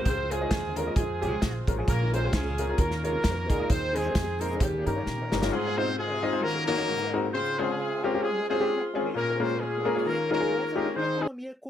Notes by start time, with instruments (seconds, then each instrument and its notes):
Already playing: alto saxophone C5
0.05 upright bass C#2, grand piano C#3, horn section C4 F4 G#4 C5, kick, closed hi-hat
0.31 grand piano G#3 C#4 F4 C5, horn section G#3 C4 F4 G#4, alto saxophone G#4, closed hi-hat
0.41 grand piano G#3 C#4 F4 D#5
0.51 upright bass D#2, kick, snare, closed hi-hat
0.76 grand piano G#3 C#4 F4 A#4, horn section A#3 A#4, alto saxophone A#4, closed hi-hat
0.86 grand piano G#3 C#4 F4 D#5
0.96 upright bass F2, horn section G#3 C4 F4 G#4, alto saxophone G#4, kick, closed hi-hat
1.21 upright bass C#2, grand piano G#3 C#4 F4 G4, horn section G#3 C4 F4 G#4, alto saxophone G#4, closed hi-hat
1.42 upright bass A#1, kick, snare, closed hi-hat
1.67 upright bass A1, grand piano G#3 C#4 F4 A#4, kick, closed hi-hat
1.78 grand piano G#3 C#4 F4 G#4
1.88 upright bass A#1, grand piano A#2, horn section A#3 C#4 F4 A#4, alto saxophone A#4, kick, closed hi-hat
2.13 grand piano G#3 C#4 F4 A#4, horn section C4 C5, alto saxophone C5, closed hi-hat
2.23 grand piano G#3 C#4 F4 C5, alto saxophone G4
2.33 upright bass C#2, horn section G#3 C#4 F4 G#4, alto saxophone G#4, kick, snare, closed hi-hat
2.58 grand piano G#3 C#4 F4 A#4, closed hi-hat
2.69 grand piano G#3 C#4 F4 A#4
2.78 upright bass D#2, grand piano D#3, horn section A#3 C#4 F4 A#4, alto saxophone A#4, kick, closed hi-hat
2.91 snare
3.04 grand piano G#3 D#4 F4 C#5, horn section A#3 C#4 F4 A#4, alto saxophone A#4, closed hi-hat
3.24 upright bass F2, kick, snare, closed hi-hat
3.49 upright bass D2, grand piano G#3 D#4 F4 G#4, alto saxophone A#4, kick, closed hi-hat
3.59 grand piano G#3 D#4 F4 D#5
3.69 upright bass D#2, grand piano D#3, horn section C4 D#4 G#4 C5, alto saxophone C5, kick, closed hi-hat
3.95 grand piano G#3 C4 D#4 C5, horn section G#3 C4 D#4 G#4, alto saxophone G#4, closed hi-hat
4.05 grand piano G#3 C4 D#4 C5
4.15 upright bass F2, kick, snare, closed hi-hat
4.40 grand piano G#3 C4 D#4 C5, horn section A#3 A#4, alto saxophone A#4, closed hi-hat
4.51 grand piano G#3 C4 D#4 G#4
4.60 upright bass D#2, grand piano D#3, horn section G3 A#3 C#4 G4, alto saxophone G4, kick, closed hi-hat
4.86 upright bass G2, grand piano G3 C#4 D#4 A#4, horn section A#3 C#4 G4 A#4, alto saxophone A#4, closed hi-hat
5.06 upright bass A#2, snare
5.32 upright bass G1, grand piano G3 C#4 D#4 A#4, snare
5.42 grand piano G3 C#4 D#4 F4, snare
5.52 grand piano G#2, horn section G#3 C4 F4 G#4
5.76 grand piano G#3 C4 D#4 F4 C5, horn section C4 C5
5.97 horn section G#3 C4 F4 G#4
6.23 grand piano G#3 C4 D#4 F4 D#5
6.33 grand piano G#3 C4 D#4 F4 C5
6.42 grand piano D#3, horn section A#3 C#4 F#4 A#4
6.67 horn section A#3 D#4 F#4 A#4, grand piano A#3 C#4 D#4 F#4 C#5
6.77 grand piano A#3 C#4 D#4 F#4 C#5
6.89 grand piano G#2
7.13 grand piano G#3 C4 D#4 F#4 A#4
7.33 grand piano C#3, horn section C4 F4 G#4 C5
7.58 horn section G#3 C4 F4 G#4, grand piano G#3 C4 C#4 F4 C5
8.03 grand piano G#3 C4 C#4 F4 G4, horn section A#3 A#4
8.14 grand piano G#3 C4 C#4 F4 G4
8.23 horn section G#3 C4 F4 G#4
8.49 horn section G#3 C4 F4 G#4, grand piano G#3 C4 C#4 F4 C5
8.60 grand piano G#3 C4 C#4 F4 G4
8.95 grand piano G#3 C4 C#4 F4 G#4
9.14 grand piano A#2, horn section A#3 C#4 F4 A#4
9.40 grand piano G#3 A#3 C#4 F4 A#4, horn section C4 C5
9.60 horn section G#3 C#4 F4 G#4
9.85 grand piano G#3 A#3 C#4 F4 A#4
9.95 grand piano G#3 A#3 C#4 F4 C#5
10.05 grand piano D#3, horn section A#3 C#4 F4 A#4
10.30 grand piano G#3 C#4 D#4 F4 A#4, horn section A#3 C#4 F4 A#4
10.40 grand piano G#3 C#4 D#4 F4 G#4
10.75 grand piano G#3 C#4 D#4 F4 G4, horn section A#3 A#4
10.96 grand piano D#3, horn section C4 D#4 G#4 C5
11.21 horn section G#3 C4 D#4 G#4, grand piano C4 D#4 G#4